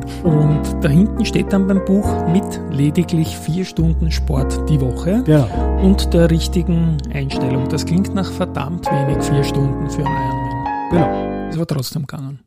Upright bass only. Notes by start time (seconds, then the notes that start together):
Already playing: B1
0.26 C2
2.04 F2
3.49 muted upright bass stroke
3.78 C2
5.55 C2
7.32 F2
8.82 muted upright bass stroke
9.12 A#1
10.62 muted upright bass stroke
10.91 G1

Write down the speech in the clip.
Und da hinten steht dann beim Buch mit lediglich vier Stunden Sport die Woche genau. und der richtigen Einstellung. Das klingt nach verdammt wenig, vier Stunden für einen Ironman. Genau. Ist aber trotzdem gegangen.